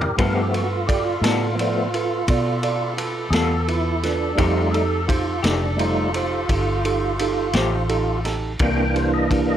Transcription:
Already playing: A2 A#4
0.01 G4, floor tom
0.16 G2 F3 G3 A3 B3 F4 A4 A#4 B4, kick, ride
0.21 A4
0.34 G4
0.52 F4 F#4 A4 B4, ride
0.71 F4
0.87 F4 G4 A4 D5, kick, ride
1.05 F4
1.22 A2 B3 D#4 F4 A4 D5, snare, ride
1.26 G3
1.42 F4
1.54 F3 A3 B3 F4
1.59 F4 A4 D5, ride
1.94 F4 A4 B4, ride
2.28 B2 F4 G4 A4 D5, kick, ride
2.63 F4 A4 D5, ride
2.97 F4 A4 B4, ride
3.30 E2 F4 G#4 A4, snare, ride
3.34 G3 B3 A4 B4
3.68 E4 F4 A4 B4, ride
4.03 D4 F4 A4 B4, snare, ride
4.35 F2 F3 G3 A3 D#4 F4, kick, ride
4.39 G4 A4
4.68 G#4
4.72 D#4 G4 A4, ride
5.08 D#4 F4 G4 C5, kick, ride
5.43 F1 F3 A3 D4 D#4 G4 A4, snare, ride
5.77 G3 A3 D#4 F4 G4 C5, ride
6.13 D#4 F4 G4 C5, ride
6.49 G1 D#4 G4 A4, kick, ride
6.85 D#4 G4 A4, ride
7.19 D#4 G4 A4, ride
7.53 A1 F3 A3 D#4 G4 C5, snare, ride
7.89 D#4 G4 A4, ride
8.25 D#4 G4 A4, snare, ride
8.59 C2 C3 E3 A#3 D4 E4 A#4 G5, kick, ride
8.95 D4 E4 G4 C5, ride
9.13 D#5
9.31 D4 E4 G4, kick, ride
9.49 D#5

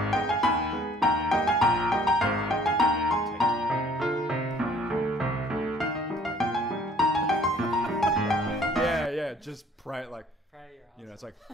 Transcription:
Already playing: D5 F5
0.13 G#3 B3 D#4 D#5 G5
0.29 F5 G#5
0.43 D#2 D#3 G#5 B5
0.73 G#3 B3 D#4
1.02 D#2 D#3 G5 A#5
1.31 G3 A#3 D#4 D#5 G5
1.47 F5 G#5
1.61 A#1 A#2 G5 A#5
1.92 G3 A#3 D#4 D#5 G5
2.07 G5 A#5
2.21 G#1 G#2 C5 F5
2.50 D#3 G#3 D#4 D#5 G5
2.66 F5 G#5
2.80 D#2 D#3 G5 A#5
3.11 D#3 G#3 D#4 G#5 C6
3.40 A#2 D4 G5 A#5
3.70 C3 D#4
4.00 D3 F4
4.29 C3 D#4
4.59 A#1 A#2
4.90 D2 D3
5.20 C2 C3
5.50 D2 D3
5.80 D#3 F5
5.95 D#5
6.10 D#3 G3 D#4
6.25 F5
6.40 A#2 G5
6.54 G#5
6.70 D#3 G3 D#4
6.99 D#3 A#5
7.15 G#5
7.29 D#3 G3 D#4 G5
7.44 C6
7.59 A#2
7.73 A#5
7.88 D#3 G3 D#4
8.03 G#5
8.16 G#2
8.30 G5
8.46 D#3 C4 D#4
8.62 F5
8.76 D#2 D#5

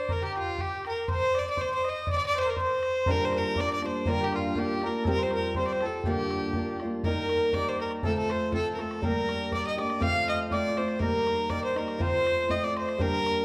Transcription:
Already playing: C5 D5
0.09 A#4, bodhran
0.22 G4, bodhran
0.36 F4, bodhran
0.47 bodhran
0.58 G4, bodhran
0.85 A#4, bodhran
1.08 C5, bodhran
1.21 bodhran
1.34 D5, bodhran
1.39 D5
1.46 D5, bodhran
1.50 D5
1.57 C5, bodhran
1.61 C5
1.75 C5
1.84 D#5, bodhran
1.89 D#5
2.07 D5, bodhran
2.12 D5
2.17 D5, bodhran
2.27 D5
2.34 C5, bodhran
2.40 C5
2.45 A#4, bodhran
2.50 A#4
2.56 C5, bodhran
2.61 C5
2.83 bodhran
3.06 G2 D3 G3 A#3 D4 F4 A#4, bodhran
3.11 A#4
3.21 C5
3.33 A#4, bodhran
3.38 A#4
3.44 bodhran
3.55 G3 A#3 D4 F4 D5, bodhran
3.60 D5
3.71 D5
3.82 G3 A#3 D4 F4 C5, bodhran
3.87 C5
4.05 G2 D3 G3 A#3 D4 F4 A#4, bodhran
4.19 G4, bodhran
4.24 G4
4.32 F4, bodhran
4.44 bodhran
4.55 G3 A#3 D4 F4 G4, bodhran
4.82 G3 D4 F4 A#4, bodhran
4.86 A#3 A#4
5.03 F3 G3 C4 A4 A#4, bodhran
5.08 F4 G4 A#4
5.18 C5
5.23 C5
5.31 A#4, bodhran
5.35 A#4
5.43 bodhran
5.55 G3 C4 F4 G4 C5, bodhran
5.59 C5
5.67 D5
5.73 C5
5.81 F4 G4 A4, bodhran
5.85 C4 A4
6.04 G2 D3 G3 A#3 D4 F4 G4, bodhran
6.17 bodhran
6.31 bodhran
6.42 bodhran
6.53 G3 A#3 F4, bodhran
6.58 D4
6.80 D4 F4, bodhran
6.84 G3 A#3
7.03 D#3 G3 A#3 D#4 G4 A#4, bodhran
7.20 A#4
7.29 bodhran
7.36 A#4
7.53 G3 A#3 D#4 G4 D5, bodhran
7.69 C5
7.80 A#4, bodhran
7.91 bodhran
8.03 F3 A3 C4 F4 A4, bodhran
8.16 A4
8.30 C5, bodhran
8.52 F3 A3 C4 F4 A4, bodhran
8.75 F4 A#4
8.79 A3 C4 A4, bodhran
8.91 bodhran
9.02 G3 A#3 D4 G4 A#4, bodhran
9.29 bodhran
9.51 G3 A#3 D4 G4 D5, bodhran
9.66 D#5
9.78 A#3 D4 G4 D5, bodhran
9.90 bodhran
10.00 F3 A3 C4 F4 F5, bodhran
10.28 D#5, bodhran
10.50 F3 A3 C4 F4 D5, bodhran
10.76 A3 C4 F4 C5, bodhran
10.88 bodhran
10.99 D#3 G3 A#3 D#4 A#4, bodhran
11.27 bodhran
11.49 D#3 G3 A#3 D#4 D5, bodhran
11.64 C5
11.75 G3 A#3 D#4 A#4, bodhran
11.88 bodhran
11.98 F3 A3 C4 F4 C5, bodhran
12.27 bodhran
12.48 F3 A3 C4 F4 D#5, bodhran
12.62 D5
12.76 C5, bodhran
12.89 bodhran
12.98 G3 A#3 D4 G4 A#4, bodhran
13.26 bodhran

